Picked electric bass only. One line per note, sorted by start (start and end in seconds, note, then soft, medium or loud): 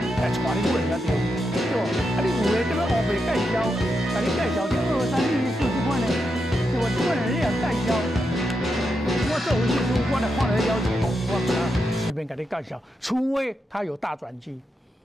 0.00 0.16 B1 medium
0.17 0.60 B1 medium
0.63 0.89 E2 medium
1.08 1.35 B1 medium
1.36 1.52 B1 medium
1.53 1.95 A2 medium
1.99 2.41 B1 medium
2.44 2.86 E2 medium
2.90 3.32 B1 medium
3.35 3.62 A1 medium
3.63 3.79 B1 medium
3.81 4.23 B1 medium
4.26 4.52 E2 medium
4.71 4.98 B1 medium
4.99 5.15 B1 medium
5.16 5.58 A2 medium
5.61 6.03 B1 medium
6.07 6.49 E2 medium
6.52 6.94 B1 medium
6.97 7.23 A1 medium
7.25 7.41 B1 medium
7.42 7.84 B1 medium
7.87 8.14 E2 medium
8.16 8.31 E2 medium
8.32 8.58 B1 medium
8.60 9.02 D2 medium
9.05 9.21 B1 medium
9.51 9.92 B1 medium
9.96 10.37 D2 loud
10.41 10.82 B1 loud
10.85 11.01 A2 medium
11.02 11.28 B1 medium
11.30 11.72 B1 medium
11.75 12.10 A1 loud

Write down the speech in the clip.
来带你买，唔得对，对不？啊，你有诶，这边乌白介绍，甲你介绍这二三一四这款呢，对不？这款人，你样介绍，我做分析师，我来看了了钱的公司，我唔敢随便给你介绍，除非它有大转机。